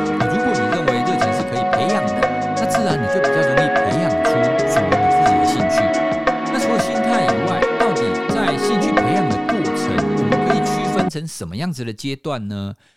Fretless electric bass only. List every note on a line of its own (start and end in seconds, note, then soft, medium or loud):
0.00 0.12 D#2 medium
0.20 0.33 G#1 medium
2.07 2.82 G#1 medium
2.90 3.02 F#1 loud
4.59 5.52 C#2 medium
5.60 5.72 F#1 medium
7.28 7.46 E1 medium
7.46 7.57 A#1 medium
8.29 8.42 G#1 medium
9.98 10.91 D#2 medium
10.99 11.09 G#1 medium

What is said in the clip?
哦，如果你认为热情是可以培养的，那自然你就比较容易培养出属于你自己的兴趣。那除了心态以外，到底在兴趣培养的过程，我们可以区分成什么样子的阶段呢？